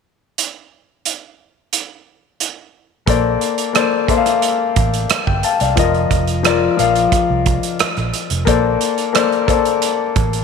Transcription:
0.38 closed hi-hat
1.05 closed hi-hat
1.73 closed hi-hat
2.40 closed hi-hat
3.06 A#1 A#3 A4 C5 D5, kick, closed hi-hat
3.41 closed hi-hat
3.58 closed hi-hat
3.73 A#3 A4 C5 D5, cross-stick, closed hi-hat
4.07 A#3 A4 C5 E5, kick, closed hi-hat
4.17 F5
4.26 cross-stick, closed hi-hat
4.42 closed hi-hat
4.76 A1, kick, closed hi-hat
4.94 closed hi-hat
5.10 cross-stick, closed hi-hat
5.27 G1 G5, kick
5.43 F5 A5, closed hi-hat
5.60 C2 D5 F5, closed hi-hat
5.76 F1 F3 F4 A#4 D#5, kick, closed hi-hat
5.94 closed hi-hat
6.11 F1, kick, closed hi-hat
6.27 closed hi-hat
6.43 F3 F4 A#4 D5, cross-stick, closed hi-hat
6.77 A#1 F3 F4 A#4 F5, closed hi-hat
6.95 closed hi-hat
7.12 muted fingered electric bass stroke, kick, closed hi-hat
7.30 C2
7.46 kick, closed hi-hat
7.63 closed hi-hat
7.79 muted fingered electric bass stroke, cross-stick, closed hi-hat
7.97 A#1, cross-stick, closed hi-hat
8.14 closed hi-hat
8.30 F1, closed hi-hat
8.45 A#1 A#3 A4 C5 D5, kick, closed hi-hat
8.81 closed hi-hat
8.98 closed hi-hat
9.13 A#3 A4 C5 D5, cross-stick, closed hi-hat
9.32 closed hi-hat
9.46 A#3 A4 C5 D5, kick, closed hi-hat
9.65 closed hi-hat
9.82 closed hi-hat
10.16 A1, kick, closed hi-hat
10.33 closed hi-hat

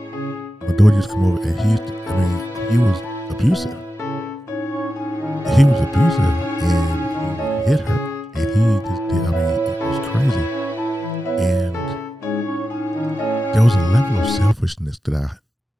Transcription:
Already playing: A2 G#4 C#5
0.12 C#3 C#4 G#4
0.61 A2 E4 B4 C#5
0.85 C#4 E4
1.09 E4 A5
1.33 E4
1.57 B3 E4 E5
1.82 E4
2.05 C#3 C#4 E4 A4
2.31 E4
2.54 E4 C#5
2.78 C#4 E4
3.03 E4 A5
3.28 E4
3.51 B3 E4 E5
3.77 E4
3.99 C#3 C#4 E4 A4
4.47 A2 C#4 D#4 G#4 C#5
4.71 C#4
4.96 C#4 D#4 G#5
5.20 D#3 C#4
5.45 A3 C#4 C#5 D#5
5.69 C#4
5.93 C#3 C#4 G#4
6.17 C#4
6.41 C#4 D#4 C#5
6.65 C#4
6.90 C#4 D#4 G#5
7.14 D#3 C#4
7.38 A3 C#4 C#5 D#5
7.63 C#4
7.86 C#3 C#4 G#4
8.35 A2 E4 B4 C#5
8.59 C#4 E4
8.84 E4 A5
9.08 E3 E4
9.32 B3 E4 C#5 E5
9.56 E4
9.80 C#3 C#4 E4 A4
10.04 E4
10.28 E4 C#5
10.53 C#4 E4
10.77 E4 A5
11.01 E3 E4
11.25 B3 E4 C#5 E5
11.50 E4
11.74 C#3 C#4 E4 A4
12.22 A2 G#3 C#4 D#4 G#4 C#5
12.46 C#4
12.70 C#4 D#4 G#5
12.95 D#3 C#4
13.19 A3 C#4 C#5 D#5
13.43 C#4
13.67 C#3 C#4 G#4
13.92 C#4
14.15 G#3 C#4 D#4 C#5
14.40 C#4

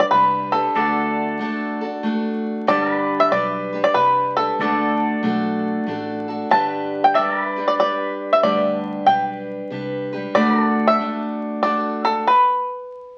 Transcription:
Already playing: G3 D4 G4 B4 D5
0.11 C2 G3 D4 G4 B4
0.15 B4
0.52 G3 D4 G4 A4 B4
0.75 D2 D3 A3 D4 F#4 A4 D5
1.39 A3 D4 F#4 A4
1.81 D4 F#4 A4
2.03 A3 D4 F#4 A4
2.67 G1 G2 D3 G3 D4 G4 A4 B4 D5
2.93 B4
3.20 E5
3.31 B1 G3 D4 G4 B4 D5
3.73 G3 D4 G4 B4
3.84 D5
3.94 C2 G3 D4 G4 B4
3.99 B4
4.37 G3 D4 G4 A4 B4
4.59 D2 D3 A3 D4 F#4 A4 D5
5.23 B1 A3 D4 F#4 A4
5.86 A1 A3 D4 F#4 A4
6.28 D4 F#4 A4
6.50 G1 G2 D3 G3 D4 G4 B4 A5
7.04 G5
7.14 G3 D4 G4 A4 B4 D5 E5
7.39 B4
7.56 G3 D4 G4 B4
7.68 D5
7.78 G3 D4 G4 B4 D5
8.33 E5
8.43 D2 G2 D3 G3 D4 G4 B4 D5
9.06 B1 G3 D4 G4 B4 G5
9.70 C2 G3 D4 G4 B4
10.13 G3 D4 G4 B4
10.35 D2 D3 A3 D4 F#4 A4 B4 D5
10.61 A4
10.88 E5
10.99 A3 D4 F#4 A4
11.63 A3 D4 F#4 A4 D5
12.04 D4 F#4 A4
12.27 B4

